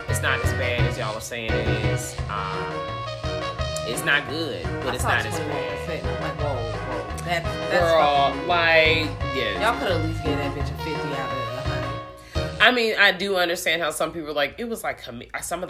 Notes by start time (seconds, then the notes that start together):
0.08 F#2 B4 D#5, cowbell, low conga, long guiro
0.26 A#4 D5
0.43 F#2 D#4 F#4 B4 D5 D#5, bombo low, bombo rim, cowbell, high conga, low timbale, short guiro
0.61 D#5 F#5, short guiro
0.78 B1 D#4 F#4 B4 D#5 F#5, bombo low, low conga, high timbale, long guiro
1.48 B1 D#4 F#4 B4 D#5 F#5, bombo low, low conga, high timbale, long guiro
1.66 B1 D#4 F#4 B4 D#5 F#5, bombo low, low conga, high timbale, long guiro
1.83 B1 D#4 F#4 B4 D#5 F#5, bombo low, low conga, high timbale, long guiro
2.18 D#2, bombo low, bombo rim, high timbale, long guiro
2.36 A#4
2.53 D#4 F#4 A#4, bombo rim, high conga, high timbale, short guiro
2.71 C#5, bombo rim, high timbale, short guiro
2.88 A#1, bombo rim, high timbale, long guiro
3.06 D#5
3.23 A#1 D#4 F#4 A#4 D#5, bombo low, bombo rim, high conga, high timbale, short guiro
3.41 C#5, bombo rim, high timbale, short guiro
3.59 D#2 D#5, bombo low, bombo rim, high timbale, long guiro
3.93 D#4 F#4 A#4, bombo rim, high conga, high timbale, short guiro
4.12 bombo rim, high timbale, short guiro
4.28 A#1, bombo rim, high timbale, long guiro
4.63 A#1 D#4 F#4 A#4, bombo low, bombo rim, high conga, high timbale, short guiro
4.81 bombo rim, high timbale, short guiro
4.99 G#1, bombo low, bombo rim, high timbale, long guiro
5.17 G#4
5.33 D#4 G#4 B4, bombo rim, high conga, high timbale, short guiro
5.51 B4, bombo rim, high timbale, short guiro
5.69 D#2, bombo rim, high timbale, long guiro
5.86 D#5, high conga
6.03 D#2 D#4 G#4 B4 D#5, bombo low, bombo rim, high conga, high timbale, low timbale, short guiro
6.21 C#5, bombo rim, high timbale, short guiro
6.39 G#1 D#5, bombo low, bombo rim, high timbale, long guiro
6.45 F5
6.54 D#5
6.74 D#4 F#4 G#4 B4, bombo rim, high conga, high timbale, short guiro
6.91 bombo rim, high timbale, short guiro
7.09 D#2, bombo rim, high timbale, long guiro
7.27 high conga
7.44 B1 D#4 G#4 B4 D#5, bombo low, bombo rim, high conga, high timbale, low timbale, short guiro
7.62 bombo rim, high timbale, short guiro
7.80 C#2 C#5, bombo low, bombo rim, high timbale, long guiro
7.97 C#5
8.14 C#4 F4 G#4 C#5, bombo rim, high conga, high timbale, short guiro
8.32 B4, bombo rim, high timbale, short guiro
8.50 G#1 A#4, bombo rim, high timbale, long guiro
8.68 B4
8.85 G#1 C#4 F4 B4, bombo low, bombo rim, high conga, high timbale, short guiro
9.03 bombo rim, high timbale, short guiro
9.20 C#2 C#5, bombo low, bombo rim, high timbale, long guiro
9.55 C#4 F4 G#4 F5, bombo rim, high conga, high timbale, short guiro
9.73 bombo rim, high timbale, short guiro
9.89 G#1, bombo rim, high timbale, long guiro
10.25 G#1 C#4 F4 G#4, bombo low, bombo rim, high conga, high timbale, short guiro
10.43 bombo rim, high timbale, short guiro
10.60 D#2, bombo low, bombo rim, high timbale, long guiro
10.79 A#4
10.95 D#4 F#4 A#4, bombo rim, high conga, high timbale, short guiro
11.13 C#5, bombo rim, high timbale, short guiro
11.30 A#1, bombo rim, high timbale, long guiro
11.48 D#5
11.65 A#1 D#4 F#4 C#5 D#5, bombo low, bombo rim, high conga, high timbale, short guiro
11.82 C#5, bombo rim, high timbale, short guiro
12.35 D#2 D#4 F#4 A#4 D#5, bombo low, high conga, high timbale, long guiro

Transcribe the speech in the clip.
It's not as bad as y'all are saying it is. Um, it's Yeah. not good, but I it's not as 21%, bad. and I'm like, whoa, whoa. That's, that's Girl, like yeah, Y'all could at least gave that bitch a 50 out of 100. I mean, I do understand how some people like it was like com- some of